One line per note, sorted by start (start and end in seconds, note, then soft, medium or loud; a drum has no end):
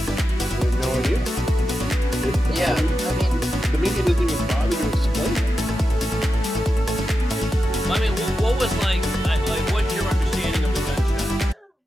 0.00 0.58 G3 medium
0.00 7.48 B3 medium
0.00 0.58 E4 medium
0.07 0.15 G1 medium
0.07 0.17 D4 medium
0.07 0.14 E4 medium
0.07 0.17 G4 medium
0.07 0.17 B4 medium
0.07 0.17 D5 loud
0.07 cross-stick medium
0.07 closed hi-hat medium
0.07 shekere medium
0.18 0.28 E4 medium
0.18 kick loud
0.18 clap loud
0.18 closed hi-hat medium
0.18 ride medium
0.18 shekere soft
0.29 0.38 E4 medium
0.29 0.39 F#4 medium
0.29 closed hi-hat medium
0.40 0.48 G1 loud
0.40 0.49 E4 medium
0.40 0.49 F#4 medium
0.40 0.49 G4 medium
0.40 0.49 B4 medium
0.40 0.49 F#5 medium
0.40 open hi-hat loud
0.40 ride medium
0.40 shekere loud
0.50 0.59 G1 medium
0.50 0.60 E4 medium
0.50 0.57 E4 medium
0.50 closed hi-hat medium
0.50 shekere medium
0.61 4.03 F#3 medium
0.61 0.68 B3 loud
0.61 0.71 D4 medium
0.61 4.03 D4 medium
0.61 0.71 F#4 medium
0.61 0.71 B4 medium
0.61 1.18 B4 loud
0.61 0.71 D5 loud
0.61 kick loud
0.61 closed hi-hat medium
0.61 ride medium
0.61 shekere soft
0.72 0.80 B1 medium
0.72 0.79 B3 medium
0.72 0.82 F#4 medium
0.72 closed hi-hat medium
0.82 0.91 B1 loud
0.82 0.87 E4 medium
0.82 0.92 F#4 medium
0.82 open hi-hat loud
0.82 ride medium
0.82 shekere loud
0.94 1.02 B1 medium
0.94 1.00 B3 medium
0.94 1.03 F#4 medium
0.94 closed hi-hat medium
0.94 shekere soft
1.05 1.14 B3 medium
1.05 1.14 C#4 medium
1.05 1.14 D4 medium
1.05 1.14 F#4 medium
1.05 1.14 C#5 loud
1.05 kick loud
1.05 clap loud
1.05 closed hi-hat medium
1.05 ride medium
1.05 shekere soft
1.15 1.23 B1 medium
1.15 1.25 B3 loud
1.15 1.25 F#4 medium
1.15 closed hi-hat medium
1.26 1.36 A3 medium
1.26 1.36 F#4 medium
1.26 1.82 A4 loud
1.26 cross-stick medium
1.26 open hi-hat loud
1.26 ride medium
1.26 shekere loud
1.37 1.45 B1 medium
1.37 1.43 B3 medium
1.37 1.46 F#4 medium
1.37 closed hi-hat medium
1.37 shekere medium
1.48 1.57 E4 medium
1.48 1.54 F#4 loud
1.48 1.57 F#4 medium
1.48 1.57 B4 medium
1.48 1.57 E5 medium
1.48 kick loud
1.48 closed hi-hat medium
1.48 ride medium
1.48 shekere soft
1.58 1.67 B1 medium
1.58 1.65 B3 medium
1.58 1.68 F#4 medium
1.58 closed hi-hat medium
1.69 1.77 B1 loud
1.69 1.79 B3 loud
1.69 1.79 F#4 medium
1.69 open hi-hat loud
1.69 ride medium
1.69 shekere medium
1.80 1.88 A1 medium
1.80 1.86 B3 medium
1.80 1.90 C#4 medium
1.80 1.90 D4 medium
1.80 1.90 F#4 medium
1.80 1.90 C#5 loud
1.80 closed hi-hat medium
1.80 shekere medium
1.91 2.00 B3 medium
1.91 2.00 F#4 medium
1.91 3.98 B4 loud
1.91 kick loud
1.91 clap loud
1.91 closed hi-hat medium
1.91 ride medium
1.91 shekere soft
2.02 2.11 C#4 medium
2.02 2.11 F#4 medium
2.02 closed hi-hat medium
2.12 2.21 B1 loud
2.12 2.22 B3 medium
2.12 2.22 D4 medium
2.12 2.22 F#4 medium
2.12 2.22 B4 medium
2.12 cross-stick medium
2.12 open hi-hat loud
2.12 ride medium
2.12 shekere medium
2.23 2.31 B1 medium
2.23 2.30 B3 medium
2.23 2.33 F#4 medium
2.23 cross-stick medium
2.23 closed hi-hat medium
2.23 shekere soft
2.34 2.40 B3 loud
2.34 2.44 D4 medium
2.34 2.44 F#4 medium
2.34 2.44 B4 medium
2.34 2.44 D5 loud
2.34 kick loud
2.34 closed hi-hat medium
2.34 ride medium
2.34 shekere soft
2.45 2.53 B1 medium
2.45 2.51 B3 medium
2.45 2.54 F#4 medium
2.45 closed hi-hat medium
2.56 2.64 B1 loud
2.56 2.59 E4 medium
2.56 2.65 F#4 medium
2.56 open hi-hat loud
2.56 ride medium
2.56 shekere medium
2.66 2.74 B1 medium
2.66 2.73 B3 medium
2.66 2.76 F#4 medium
2.66 closed hi-hat medium
2.66 shekere medium
2.77 2.87 B3 medium
2.77 2.87 C#4 medium
2.77 2.87 D4 medium
2.77 2.87 F#4 medium
2.77 2.87 C#5 loud
2.77 kick loud
2.77 clap loud
2.77 closed hi-hat medium
2.77 ride medium
2.77 shekere soft
2.88 2.96 B1 medium
2.88 2.97 B3 loud
2.88 2.98 F#4 medium
2.88 closed hi-hat medium
2.99 3.08 A3 medium
2.99 3.08 F#4 medium
2.99 open hi-hat loud
2.99 ride medium
2.99 shekere loud
3.10 3.18 B1 medium
3.10 3.16 B3 medium
3.10 3.19 F#4 medium
3.10 closed hi-hat medium
3.10 shekere soft
3.20 3.30 E4 medium
3.20 3.27 F#4 loud
3.20 3.30 F#4 medium
3.20 3.30 B4 medium
3.20 3.30 E5 medium
3.20 kick loud
3.20 closed hi-hat medium
3.20 ride medium
3.20 shekere soft
3.31 3.39 B1 medium
3.31 3.38 B3 medium
3.31 3.41 F#4 medium
3.31 closed hi-hat medium
3.42 3.50 B1 medium
3.42 3.51 B3 loud
3.42 3.51 F#4 medium
3.42 cross-stick medium
3.42 open hi-hat loud
3.42 ride medium
3.42 shekere medium
3.52 3.61 A1 medium
3.52 3.59 B3 medium
3.52 3.62 C#4 medium
3.52 3.62 D4 medium
3.52 3.62 F#4 medium
3.52 3.62 C#5 loud
3.52 closed hi-hat medium
3.52 shekere medium
3.63 3.73 B3 medium
3.63 kick loud
3.63 clap loud
3.63 closed hi-hat medium
3.63 ride medium
3.63 shekere soft
3.74 3.84 C#4 medium
3.74 3.84 F#4 medium
3.74 closed hi-hat medium
3.85 3.93 B1 loud
3.85 3.95 B3 medium
3.85 3.95 D4 medium
3.85 3.95 F#4 medium
3.85 3.95 B4 medium
3.85 open hi-hat loud
3.85 ride medium
3.85 shekere loud
3.96 4.04 B1 medium
3.96 4.02 B3 medium
3.96 4.05 F#4 medium
3.96 shekere medium
4.07 4.13 A3 loud
4.07 7.49 A3 medium
4.07 4.16 C#4 medium
4.07 10.93 C#4 loud
4.07 4.16 E4 medium
4.07 4.16 A4 medium
4.07 4.16 C#5 loud
4.07 4.63 C#5 loud
4.07 kick loud
4.07 closed hi-hat medium
4.07 ride medium
4.07 shekere soft
4.17 4.25 A1 medium
4.17 4.24 A3 medium
4.17 4.27 E4 medium
4.17 closed hi-hat medium
4.28 4.36 A1 medium
4.28 4.32 C#4 medium
4.28 4.38 E4 medium
4.28 open hi-hat loud
4.28 ride medium
4.28 shekere loud
4.39 4.47 A1 medium
4.39 4.45 A3 medium
4.39 4.49 E4 medium
4.39 closed hi-hat medium
4.39 shekere medium
4.50 4.59 A3 medium
4.50 4.59 B3 medium
4.50 4.59 C#4 medium
4.50 4.59 E4 medium
4.50 4.59 B4 loud
4.50 kick loud
4.50 clap loud
4.50 closed hi-hat medium
4.50 ride medium
4.50 shekere soft
4.61 4.69 A1 medium
4.61 4.70 A3 loud
4.61 4.70 E4 medium
4.61 closed hi-hat medium
4.71 4.81 G3 medium
4.71 4.81 E4 medium
4.71 5.28 B4 loud
4.71 cross-stick medium
4.71 open hi-hat loud
4.71 ride medium
4.71 shekere loud
4.82 4.90 A1 medium
4.82 4.89 A3 medium
4.82 4.92 E4 medium
4.82 closed hi-hat medium
4.82 shekere medium
4.93 5.03 C#4 medium
4.93 5.03 E4 medium
4.93 4.99 E4 loud
4.93 5.03 A4 medium
4.93 5.03 C#5 medium
4.93 kick loud
4.93 closed hi-hat medium
4.93 ride medium
4.93 shekere soft
5.04 5.12 A1 medium
5.04 5.10 A3 medium
5.04 5.13 E4 medium
5.04 closed hi-hat medium
5.15 5.23 A1 medium
5.15 5.24 A3 loud
5.15 5.24 E4 medium
5.15 open hi-hat loud
5.15 ride medium
5.15 shekere loud
5.25 5.34 G1 medium
5.25 5.32 A3 medium
5.25 5.35 B3 medium
5.25 5.35 C#4 medium
5.25 5.35 E4 medium
5.25 5.35 B4 loud
5.25 closed hi-hat medium
5.25 shekere medium
5.36 5.46 A3 medium
5.36 5.46 E4 medium
5.36 7.44 A4 loud
5.36 kick loud
5.36 clap loud
5.36 closed hi-hat medium
5.36 ride medium
5.36 shekere soft
5.47 5.57 B3 medium
5.47 5.57 E4 medium
5.47 closed hi-hat medium
5.58 5.66 A1 loud
5.58 5.67 A3 medium
5.58 5.67 C#4 medium
5.58 5.67 E4 medium
5.58 5.67 A4 medium
5.58 cross-stick medium
5.58 open hi-hat loud
5.58 ride medium
5.58 shekere loud
5.69 5.77 A1 medium
5.69 5.75 A3 medium
5.69 5.78 E4 medium
5.69 cross-stick medium
5.69 closed hi-hat medium
5.69 shekere medium
5.79 5.86 A3 loud
5.79 5.89 E4 medium
5.79 5.89 B4 medium
5.79 5.89 C#5 medium
5.79 5.89 E5 loud
5.79 kick loud
5.79 closed hi-hat medium
5.79 ride medium
5.79 shekere soft
5.90 5.98 A1 medium
5.90 5.97 A3 medium
5.90 6.00 A4 medium
5.90 closed hi-hat medium
6.01 6.09 A1 loud
6.01 6.05 C#4 medium
6.01 6.11 A4 medium
6.01 open hi-hat loud
6.01 ride medium
6.01 shekere loud
6.12 6.20 A1 medium
6.12 6.18 A3 medium
6.12 6.21 A4 medium
6.12 closed hi-hat medium
6.12 shekere medium
6.22 6.32 A3 medium
6.22 6.32 C#4 medium
6.22 6.32 E4 medium
6.22 6.32 A4 medium
6.22 6.32 C#5 loud
6.22 kick loud
6.22 clap loud
6.22 closed hi-hat medium
6.22 ride medium
6.22 shekere soft
6.33 6.41 A1 medium
6.33 6.43 A3 loud
6.33 6.43 A4 medium
6.33 closed hi-hat medium
6.44 6.54 G3 medium
6.44 6.54 A4 medium
6.44 open hi-hat loud
6.44 ride medium
6.44 shekere loud
6.55 6.63 A1 medium
6.55 6.61 A3 medium
6.55 6.65 A4 medium
6.55 closed hi-hat soft
6.55 shekere medium
6.66 6.75 C#4 medium
6.66 6.72 E4 loud
6.66 6.75 E4 medium
6.66 6.75 A4 medium
6.66 6.75 C#5 loud
6.66 kick loud
6.66 closed hi-hat medium
6.66 ride medium
6.66 shekere soft
6.77 6.85 A1 medium
6.77 6.83 A3 medium
6.77 6.86 A4 medium
6.77 closed hi-hat medium
6.87 6.95 A1 loud
6.87 6.97 A3 loud
6.87 6.97 A4 medium
6.87 cross-stick medium
6.87 open hi-hat loud
6.87 ride medium
6.87 shekere medium
6.98 7.06 G1 medium
6.98 7.04 A3 medium
6.98 7.08 A3 medium
6.98 7.08 C#4 medium
6.98 7.08 E4 medium
6.98 7.08 A4 loud
6.98 closed hi-hat medium
6.98 shekere medium
7.09 7.18 A3 medium
7.09 7.18 A4 medium
7.09 kick loud
7.09 clap loud
7.09 closed hi-hat medium
7.09 ride medium
7.09 shekere soft
7.20 7.29 B3 medium
7.20 7.29 A4 medium
7.20 closed hi-hat medium
7.30 7.38 A2 medium
7.30 7.40 A3 medium
7.30 7.40 C#4 medium
7.30 7.40 E4 medium
7.30 7.40 A4 medium
7.30 open hi-hat loud
7.30 ride medium
7.30 shekere loud
7.41 7.49 A1 medium
7.41 7.48 A3 medium
7.41 7.51 A4 medium
7.41 closed hi-hat soft
7.41 shekere medium
7.52 7.58 F#3 loud
7.52 10.94 F#3 medium
7.52 11.53 E4 medium
7.52 7.62 F#4 medium
7.52 10.94 A4 loud
7.52 7.62 A4 medium
7.52 8.08 A4 loud
7.52 7.62 C#5 medium
7.52 7.62 F#5 loud
7.52 kick loud
7.52 closed hi-hat medium
7.52 ride medium
7.52 shekere soft
7.63 7.71 F#1 medium
7.63 7.72 F#4 medium
7.63 7.69 F#4 medium
7.63 closed hi-hat medium
7.74 7.82 F#1 medium
7.74 7.78 B3 medium
7.74 7.83 F#4 medium
7.74 open hi-hat loud
7.74 ride medium
7.74 shekere loud
7.85 7.92 F#1 medium
7.85 7.91 F#3 medium
7.85 7.94 F#4 medium
7.85 closed hi-hat medium
7.85 shekere medium
7.95 8.05 F#3 medium
7.95 8.05 E4 medium
7.95 8.05 A4 medium
7.95 8.05 C#5 medium
7.95 8.05 E5 loud
7.95 kick loud
7.95 clap loud
7.95 closed hi-hat medium
7.95 ride medium
7.95 shekere soft
8.06 8.14 F#1 medium
8.06 8.16 F#3 loud
8.06 8.16 F#4 medium
8.06 closed hi-hat medium
8.17 8.26 E3 medium
8.17 8.73 F#4 loud
8.17 8.26 F#4 medium
8.17 cross-stick medium
8.17 open hi-hat loud
8.17 ride medium
8.17 shekere medium
8.28 8.36 F#1 medium
8.28 8.34 F#4 medium
8.28 8.37 F#4 medium
8.28 closed hi-hat medium
8.28 shekere medium
8.38 8.45 C#4 loud
8.38 8.48 F#4 medium
8.38 8.48 A4 medium
8.38 8.48 C#5 medium
8.38 8.48 F#5 loud
8.38 kick loud
8.38 closed hi-hat medium
8.38 ride medium
8.38 shekere soft
8.49 8.57 F#1 medium
8.49 8.56 F#4 medium
8.49 8.59 F#4 medium
8.49 closed hi-hat medium
8.60 8.68 F#1 medium
8.60 8.69 F#3 loud
8.60 8.70 F#4 medium
8.60 open hi-hat loud
8.60 ride medium
8.60 shekere medium
8.70 8.79 E1 medium
8.70 8.77 F#3 medium
8.70 8.80 E4 medium
8.70 8.80 A4 medium
8.70 8.80 C#5 medium
8.70 8.80 E5 loud
8.70 closed hi-hat medium
8.70 shekere medium
8.82 8.91 F#3 medium
8.82 10.89 A4 loud
8.82 kick loud
8.82 clap loud
8.82 closed hi-hat medium
8.82 ride medium
8.82 shekere soft
8.93 8.99 F#3 loud
8.93 9.02 F#4 medium
8.93 closed hi-hat medium
9.03 9.11 F#1 loud
9.03 9.13 D4 medium
9.03 9.13 F#4 medium
9.03 9.13 A4 medium
9.03 9.13 D5 medium
9.03 cross-stick medium
9.03 open hi-hat loud
9.03 ride medium
9.03 shekere medium
9.14 9.22 F#1 medium
9.14 9.20 F#4 medium
9.14 9.24 F#4 medium
9.14 cross-stick medium
9.14 closed hi-hat soft
9.14 shekere medium
9.24 9.31 F#3 loud
9.24 9.34 F#4 medium
9.24 9.34 A4 medium
9.24 9.34 C#5 medium
9.24 9.34 F#5 loud
9.24 kick loud
9.24 closed hi-hat medium
9.24 ride medium
9.24 shekere soft
9.36 9.44 F#1 medium
9.36 9.42 F#4 medium
9.36 9.45 F#4 medium
9.36 closed hi-hat medium
9.46 9.54 F#1 loud
9.46 9.50 B3 medium
9.46 9.56 F#4 medium
9.46 open hi-hat loud
9.46 ride medium
9.46 shekere medium
9.57 9.65 F#1 medium
9.57 9.63 F#3 medium
9.57 9.67 F#4 medium
9.57 closed hi-hat medium
9.57 shekere soft
9.67 9.77 F#3 medium
9.67 9.78 E4 medium
9.67 9.78 A4 medium
9.67 9.78 C#5 medium
9.67 9.78 E5 loud
9.67 kick loud
9.67 clap loud
9.67 closed hi-hat medium
9.67 ride medium
9.67 shekere soft
9.79 9.87 F#1 medium
9.79 9.88 F#3 loud
9.79 9.88 F#4 medium
9.79 closed hi-hat medium
9.89 9.99 E3 medium
9.89 9.99 F#4 medium
9.89 open hi-hat loud
9.89 ride medium
9.89 shekere medium
10.00 10.08 F#1 medium
10.00 10.07 F#4 medium
10.00 10.10 F#4 medium
10.00 closed hi-hat medium
10.00 shekere medium
10.11 10.17 C#4 loud
10.11 10.21 F#4 medium
10.11 10.21 A4 medium
10.11 10.21 C#5 medium
10.11 10.21 F#5 medium
10.11 kick loud
10.11 closed hi-hat medium
10.11 ride medium
10.11 shekere soft
10.22 10.30 F#1 medium
10.22 10.28 F#4 medium
10.22 10.31 F#4 medium
10.22 closed hi-hat medium
10.33 10.41 F#1 loud
10.33 10.42 F#3 loud
10.33 10.42 F#4 medium
10.33 cross-stick medium
10.33 open hi-hat loud
10.33 ride medium
10.33 shekere medium
10.43 10.51 E1 medium
10.43 10.50 F#3 medium
10.43 10.53 E4 medium
10.43 10.53 A4 medium
10.43 10.53 C#5 medium
10.43 10.53 E5 loud
10.43 closed hi-hat medium
10.43 shekere medium
10.54 10.64 F#3 medium
10.54 10.64 F#4 medium
10.54 kick loud
10.54 clap loud
10.54 closed hi-hat medium
10.54 ride medium
10.54 shekere soft
10.65 10.71 F#3 loud
10.65 10.75 F#4 medium
10.65 closed hi-hat medium
10.75 10.84 F#1 loud
10.75 10.85 D4 medium
10.75 10.85 F#4 medium
10.75 10.85 A4 medium
10.75 10.85 D5 medium
10.75 open hi-hat loud
10.75 ride medium
10.75 shekere loud
10.87 10.95 F#1 medium
10.87 10.93 F#4 medium
10.87 10.96 F#4 medium
10.87 closed hi-hat soft
10.87 shekere medium
10.97 11.53 G3 medium
10.97 11.53 B3 medium
10.97 11.04 E4 loud
10.97 11.07 E4 medium
10.97 11.53 G4 loud
10.97 11.07 G4 medium
10.97 11.07 B4 medium
10.97 11.07 E5 loud
10.97 kick loud
10.97 closed hi-hat medium
10.97 ride medium
10.97 shekere soft
11.08 11.16 G1 medium
11.08 11.15 E4 medium
11.08 11.18 E4 medium
11.08 closed hi-hat medium
11.19 11.27 G1 loud
11.19 11.23 A3 medium
11.19 11.29 E4 medium
11.19 open hi-hat loud
11.19 ride medium
11.19 shekere medium
11.30 11.38 G1 medium
11.30 11.36 E4 medium
11.30 11.39 E4 medium
11.30 closed hi-hat medium
11.30 shekere soft
11.41 11.50 D4 medium
11.41 11.50 E4 medium
11.41 11.50 G4 medium
11.41 11.50 B4 medium
11.41 11.50 D5 loud
11.41 kick loud
11.41 clap loud
11.41 closed hi-hat medium
11.41 ride medium
11.41 shekere soft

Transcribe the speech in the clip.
We have no idea. It, I Yeah, mean, I mean, the media doesn't even bother to explain it. I mean, what what was like like what's your understanding of the gunshots?